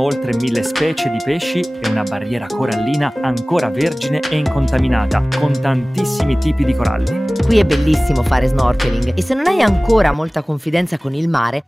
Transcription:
0.11 0.32 C4 medium
0.11 0.31 C5 medium
0.11 closed hi-hat medium
0.33 0.53 A#3 medium
0.33 0.53 A#4 medium
0.33 closed hi-hat soft
0.40 closed hi-hat medium
0.47 closed hi-hat medium
0.55 0.96 C4 medium
0.55 0.96 C5 medium
0.55 closed hi-hat medium
0.66 cross-stick medium
0.76 clap loud
0.76 closed hi-hat medium
0.98 1.39 F4 medium
0.98 1.39 F5 loud
0.98 closed hi-hat medium
1.20 closed hi-hat medium
1.42 1.83 C4 medium
1.42 1.82 C5 medium
1.64 closed hi-hat medium
1.85 2.47 C4 medium
1.85 2.46 C5 medium
1.85 clap loud
1.85 closed hi-hat medium
2.07 closed hi-hat medium
2.50 2.71 G#3 medium
2.50 2.70 G#4 medium
2.50 closed hi-hat medium
2.72 3.13 F4 medium
2.72 3.13 F5 medium
2.72 closed hi-hat medium
2.94 closed hi-hat medium
3.16 3.57 C4 medium
3.16 3.56 C5 medium
3.37 closed hi-hat medium
3.59 3.79 C4 medium
3.59 3.79 C5 medium
3.59 closed hi-hat medium
3.81 4.01 A#3 medium
3.81 4.01 A#4 medium
3.81 closed hi-hat medium
3.86 closed hi-hat medium
3.92 closed hi-hat medium
3.97 closed hi-hat soft
4.03 4.44 C4 medium
4.03 4.43 C5 medium
4.03 closed hi-hat medium
4.24 clap loud
4.24 closed hi-hat medium
4.46 4.77 C2 loud
4.46 4.87 E4 medium
4.46 4.87 E5 loud
4.46 kick loud
4.46 closed hi-hat medium
4.68 closed hi-hat medium
4.79 5.10 C2 loud
4.79 kick medium
4.89 5.31 C4 medium
4.89 5.30 C5 medium
5.11 6.16 C3 loud
5.11 kick medium
5.11 closed hi-hat medium
5.33 5.95 C4 medium
5.33 5.94 C5 medium
5.33 clap loud
5.33 closed hi-hat medium
5.55 closed hi-hat medium
5.98 6.19 G#3 medium
5.98 6.18 G#4 medium
5.98 closed hi-hat medium
6.20 6.82 C2 loud
6.20 6.61 E4 medium
6.20 6.61 E5 medium
6.20 kick loud
6.20 closed hi-hat medium
6.42 closed hi-hat medium
6.63 7.05 C4 medium
6.63 7.04 C5 medium
6.85 7.08 C2 loud
6.85 kick medium
6.85 closed hi-hat medium
7.07 7.38 G3 loud
7.07 7.27 C4 medium
7.07 7.27 C5 medium
7.07 closed hi-hat medium
7.29 7.49 A#3 medium
7.29 7.49 A#4 medium
7.29 closed hi-hat soft
7.36 7.50 C3 loud
7.36 kick medium
7.36 closed hi-hat medium
7.43 closed hi-hat medium
7.50 7.60 C2 loud
7.50 7.92 C4 medium
7.50 7.91 C5 medium
7.50 closed hi-hat medium
7.61 7.92 C2 loud
7.61 kick medium
7.61 cross-stick medium
7.72 clap loud
7.72 closed hi-hat medium
7.94 8.17 F1 loud
7.94 8.35 F4 medium
7.94 8.35 F5 loud
7.94 kick loud
7.94 closed hi-hat medium
8.16 8.26 F2 loud
8.16 closed hi-hat medium
8.26 8.58 F1 loud
8.26 kick medium
8.37 8.79 C4 medium
8.37 8.78 C5 medium
8.59 9.04 F1 loud
8.59 kick medium
8.59 closed hi-hat medium
8.81 9.42 C4 medium
8.81 9.42 C5 medium
8.81 clap loud
8.81 closed hi-hat medium
9.02 9.23 F2 loud
9.02 closed hi-hat medium
9.45 9.66 G#3 medium
9.45 9.66 G#4 medium
9.45 closed hi-hat medium
9.67 10.13 F1 loud
9.67 10.09 F4 medium
9.67 10.09 F5 medium
9.67 kick loud
9.67 closed hi-hat medium
9.90 closed hi-hat medium

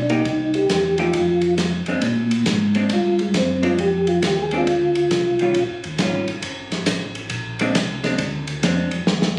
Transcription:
0.00 0.22 B1 medium
0.00 0.11 D4 medium
0.10 0.24 A#3 medium
0.10 0.55 D#4 medium
0.10 0.24 D#4 medium
0.10 0.25 G4 medium
0.10 ride soft
0.25 0.67 C2 medium
0.25 kick soft
0.25 ride medium
0.54 0.96 G4 medium
0.54 ride soft
0.69 1.11 E2 medium
0.69 snare medium
0.69 hi-hat pedal soft
0.69 ride medium
0.98 1.12 F3 medium
0.98 1.13 A3 medium
0.98 1.13 D#4 medium
0.98 1.55 F4 medium
0.98 1.13 G4 medium
0.98 ride soft
1.13 1.83 F2 medium
1.13 kick soft
1.13 ride medium
1.41 ride soft
1.58 snare medium
1.58 hi-hat pedal soft
1.58 ride medium
1.86 1.95 F2 soft
1.86 2.01 G#3 medium
1.86 2.02 C4 medium
1.86 2.02 D4 medium
1.86 ride soft
2.02 2.45 A#2 medium
2.02 kick soft
2.02 ride medium
2.31 ride soft
2.46 2.89 G#2 medium
2.46 kick soft
2.46 snare medium
2.46 hi-hat pedal medium
2.46 ride medium
2.75 2.89 G#3 medium
2.75 2.89 C4 medium
2.75 2.90 D4 medium
2.75 ride soft
2.90 3.33 G2 medium
2.90 3.20 F4 medium
2.90 kick soft
2.90 ride medium
3.19 3.35 G#3 medium
3.19 ride soft
3.34 3.77 F#2 medium
3.34 3.64 C4 medium
3.34 kick soft
3.34 snare medium
3.34 hi-hat pedal medium
3.34 ride medium
3.63 3.77 G#3 medium
3.63 3.77 C4 medium
3.63 3.78 D4 medium
3.63 3.78 F4 medium
3.63 ride soft
3.78 4.21 F2 medium
3.78 4.07 G4 medium
3.78 kick soft
3.78 ride medium
4.07 4.23 F4 medium
4.07 ride soft
4.22 4.66 D#2 medium
4.22 kick soft
4.22 snare medium
4.22 hi-hat pedal medium
4.22 ride medium
4.27 4.39 G4 medium
4.42 4.54 G#4 medium
4.51 4.66 G#3 medium
4.51 4.66 C4 medium
4.51 4.67 D4 medium
4.51 ride soft
4.57 5.64 F4 medium
4.67 5.10 D2 medium
4.67 kick soft
4.67 ride medium
4.95 ride soft
5.11 5.54 C2 medium
5.11 kick soft
5.11 snare medium
5.11 hi-hat pedal soft
5.11 ride medium
5.39 5.54 D#3 medium
5.39 5.55 G3 medium
5.39 5.55 C#4 medium
5.39 5.55 F4 medium
5.39 ride soft
5.54 5.69 A#1 medium
5.54 kick soft
5.54 ride medium
5.70 5.85 G1 medium
5.84 5.99 D#2 medium
5.84 ride soft
5.98 6.26 G#1 medium
5.98 6.26 D#3 medium
5.98 6.26 G3 medium
5.98 6.27 C#4 medium
5.98 6.27 F4 medium
5.98 kick soft
5.98 snare medium
5.98 hi-hat pedal medium
5.98 ride medium
6.28 6.36 G#1 soft
6.28 ride soft
6.42 6.70 G1 medium
6.42 kick soft
6.42 ride medium
6.72 6.80 G1 soft
6.72 snare soft
6.72 ride soft
6.86 7.30 A1 medium
6.86 kick soft
6.86 snare medium
6.86 hi-hat pedal medium
6.86 ride medium
7.15 ride soft
7.30 7.74 A#1 medium
7.30 kick soft
7.30 ride medium
7.59 7.75 G#3 medium
7.59 7.75 C4 medium
7.59 7.75 D4 medium
7.59 ride soft
7.75 8.19 C2 medium
7.75 kick soft
7.75 snare medium
7.75 hi-hat pedal medium
7.75 ride medium
8.04 8.18 G#3 medium
8.04 8.19 C4 medium
8.04 8.19 D4 medium
8.04 snare soft
8.04 ride soft
8.18 8.62 D2 medium
8.18 kick soft
8.18 ride medium
8.47 ride soft
8.63 8.91 F2 medium
8.63 8.90 G#3 medium
8.63 8.91 C4 medium
8.63 8.91 D4 medium
8.63 kick soft
8.63 snare medium
8.63 hi-hat pedal soft
8.63 ride medium
8.91 9.01 F2 soft
8.91 ride soft
9.07 9.36 D#2 medium
9.07 snare medium
9.22 snare loud

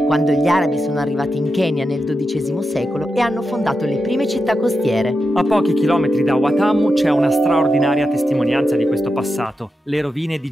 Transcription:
0.00 0.61 B3 medium
0.00 0.68 C#4 soft
0.00 0.15 D4 medium
0.00 0.32 A4 medium
0.00 0.32 D5 medium
0.00 0.31 E5 medium
0.00 0.69 F#5 medium
0.15 0.42 D4 soft
0.32 0.60 A4 soft
0.32 0.49 D5 medium
0.50 0.67 D4 soft
0.50 0.68 B4 medium
0.68 2.75 A3 medium
0.68 1.73 A4 medium
0.85 1.13 C#4 soft
1.04 1.31 G4 soft
1.21 1.49 C#4 soft
1.39 1.66 G4 soft
1.56 1.83 C#4 soft
1.74 1.91 B3 soft
1.91 2.19 C#4 soft
2.09 2.37 G4 soft
2.26 2.54 C#4 soft
2.44 2.72 G4 soft
2.44 2.79 C#5 medium
2.62 2.79 C#4 soft
2.79 4.77 G3 medium
2.79 3.47 B4 medium
2.95 3.23 F#4 soft
3.13 3.40 A4 soft
3.30 3.57 F#4 soft
3.46 3.73 A3 soft
3.46 3.63 D5 medium
3.64 3.90 A4 soft
3.64 3.81 B4 medium
3.80 3.97 G4 soft
3.80 4.47 C#5 medium
3.97 4.24 A4 soft
4.15 4.41 F#4 soft
4.31 4.57 A3 soft
4.46 4.73 A4 medium
4.46 4.80 B4 medium
4.65 4.81 F#4 soft
4.80 6.77 A3 medium
4.80 5.47 G4 medium
4.97 5.24 C4 soft
5.15 5.42 D4 medium
5.30 5.57 C4 soft
5.46 5.74 D4 soft
5.46 5.81 A4 medium
5.64 5.92 C4 medium
5.80 5.98 B3 soft
5.80 6.48 B4 medium
5.99 6.26 C4 medium
6.15 6.42 D4 medium
6.31 6.58 C4 soft
6.48 6.75 D4 medium
6.48 6.81 D5 medium
6.64 6.81 C4 soft
6.79 6.95 D4 medium
6.79 6.97 C5 medium
6.96 7.23 D4 medium
6.96 7.13 D5 medium
7.12 7.40 F#4 medium
7.12 7.29 E5 medium
7.29 7.56 D4 medium
7.29 7.47 F#5 medium
7.45 7.73 F#4 medium
7.45 7.80 E5 medium
7.62 7.90 D4 medium
7.80 7.97 C4 medium
7.80 8.15 D5 medium
7.98 8.25 D4 medium
8.15 8.43 F#4 medium
8.15 8.32 C5 medium
8.33 8.61 D4 soft
8.33 8.50 B4 medium
8.50 8.79 F#4 soft
8.50 8.86 A4 medium
8.67 8.86 D4 soft
8.87 9.47 G3 medium
8.87 9.47 G4 medium
9.06 9.37 B3 soft
9.26 9.47 F#4 soft

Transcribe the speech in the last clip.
quando gli arabi sono arrivati in Kenya nel XII secolo e hanno fondato le prime città costiere. A pochi chilometri da Watamu c'è una straordinaria testimonianza di questo passato, le rovine di